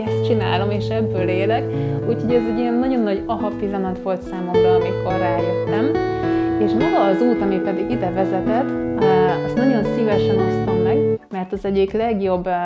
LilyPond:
\new Staff \with { instrumentName = "Steel-string acoustic guitar" } { \time 4/4 \key a \major \tempo 4 = 108 << { a'1 | gis'2.~ gis'8 e'8 | a'8 b'8 cis''8 b'8 a'8 fis'8 e'4 | gis'4. gis'8 gis'8 e'8 gis'4 |
a'8 b'8 cis''8 b'8 a'8 fis'8 a'4 | } \\ { a,2 e4 cis8 d8 | e2 b2 | a,4 e4 e4 e4 | e4 b4 b,4 b4 |
d4 a4 a,4 a4 | } >> }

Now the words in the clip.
ezt csinálom, és ebből élek. Úgyhogy ez egy ilyen nagyon nagy aha pillanat volt számomra, amikor rájöttem. És maga az út, ami pedig ide vezetett, azt nagyon szívesen osztom meg, mert az egyik legjobb